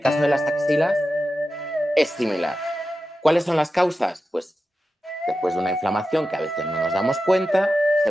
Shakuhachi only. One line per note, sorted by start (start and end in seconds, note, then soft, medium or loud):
0.03 0.09 E5 medium
0.08 1.48 D5 loud
1.49 1.80 E5 loud
1.80 1.96 D5 loud
2.01 3.46 E5 loud
5.05 5.31 E5 medium
5.31 5.94 F#5 medium
5.94 6.06 F#5 medium
6.05 7.51 E5 loud
7.49 8.07 D5 loud